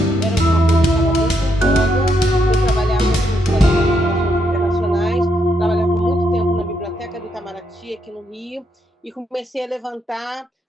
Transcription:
Already playing: G2 G3 A#3 E4
0.22 ride
0.37 E2 E4, kick, hi-hat pedal, ride
0.69 ride
0.84 C2 E4, kick, ride
1.15 ride
1.30 G1, kick, hi-hat pedal, ride
1.61 E3 A#3 C#4 F#4, ride
1.76 F#1, kick, ride
2.07 ride
2.22 G#1, kick, hi-hat pedal, ride
2.53 ride
2.68 A#1, kick, ride
2.99 snare, ride
3.14 F#1, kick, hi-hat pedal, ride
3.46 F3 A3 D#4 G4, ride
3.59 F2 F3 A3 D#4 F4 G4, kick, crash
3.92 cymbal swell

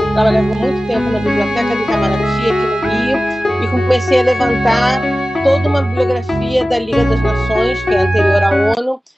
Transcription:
0.00 C#2 G#4
0.30 F#4
0.62 F#4
0.93 G#1 B3
1.26 C#4 C#5
1.56 B3
1.88 C#2 E4 D#5
2.20 G#4 E5
2.50 F#4 E5
2.82 G#1 E4 G#5
3.14 E4
3.44 F#2 F#4 G#4
3.49 C#5
3.76 F#4
4.08 F#4
4.39 C#2 C#4
4.71 D#4
5.03 C#4
5.34 F#2 E4
5.66 G#4
5.97 F#4
6.29 C#2 E4
6.61 E4
6.92 B1 C#4 C#5
7.25 G#4
7.55 F#4
7.87 F#2 F#4 G#5
8.18 D#4
8.51 C#4 F#5

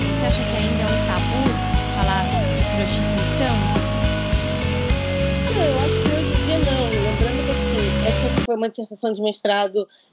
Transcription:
Already playing: C#3 E3 G#3 C#4
0.00 A1 G#3 C#4 A4 D5, tambourine
0.16 tambourine
0.29 G#1 G#2 D#3 G#3 B3 D#4 G#4 D#5, kick, tambourine, crash
0.58 D#2 G#3 B3 D#4, tambourine
0.74 tambourine
0.85 G#1 G#2 D#3 G#3 B4, open hi-hat, tambourine
0.90 B3 D#4
1.16 G#1 G#3 B3 D#4 G#5, tambourine
1.43 G#1 G#2 D#3 G#3 C#5, snare, open hi-hat, tambourine
1.47 F#5
1.73 G#1 G#3 B3 D#4 B4, kick
1.88 tambourine
2.02 D#2 D#3 G#3 B3 D#4, kick, open hi-hat, tambourine
2.29 G#1 D#3 G#3 A4 C#5, tambourine
2.59 G#1 G#2 D#3 G#3 B3 D#4 G#4 D#5, kick, open hi-hat, tambourine
2.89 G#1 G#3 B3 D#4, tambourine
3.03 tambourine
3.16 G#1 G#2 D#3 G#3 B3 D#4 B4, open hi-hat, tambourine
3.47 G#1 G#3 B3 D#4 G#5, tambourine
3.74 G#1 G#2 D#3 G#3 C#5 D#5, snare, open hi-hat, tambourine
4.04 G#3 B3 D#4 B4, kick
4.19 tambourine
4.32 F#1 D#3 G#3 B3 D#4, kick, open hi-hat, tambourine
4.60 F1 D#3 G#3 A4 B4, tambourine
4.76 tambourine
4.89 F#1 F#2 C#3 F#3 A3 C#4 G#4 C#5, kick, open hi-hat, tambourine
5.19 C#2 F#3 A3 C#4, tambourine
5.34 tambourine
5.46 F#1 F#2 C#3 F#3 A3 A4 B4, open hi-hat, tambourine
5.51 C#4
5.77 F#1 F#3 A3 C#4, tambourine
6.04 F#1 F#2 C#3 F#3 B4 C#5, snare, open hi-hat, tambourine
6.34 F#1 F#3 A3 C#4 B4, kick
6.48 snare, tambourine
6.62 C#2 C#3 F#3 A3 C#4 C#5, kick, open hi-hat, tambourine
6.90 B1 C#3 F#3 A4, tambourine
7.06 tambourine
7.20 C#2 C#3 E3 G#3 G#4 B4, kick, open hi-hat
7.25 C#4
7.36 tambourine
7.49 C#2 E3 G#3 C#4, tambourine
7.64 tambourine
7.78 C#2 C#3 E3 G#3 B4 C#5, open hi-hat, tambourine
7.82 C#4
7.94 tambourine
8.07 C#2 E3 G#3 C#4 D5, tambourine
8.23 tambourine
8.36 D2 D3 F#3 A3 D4 D5, snare, open hi-hat, tambourine

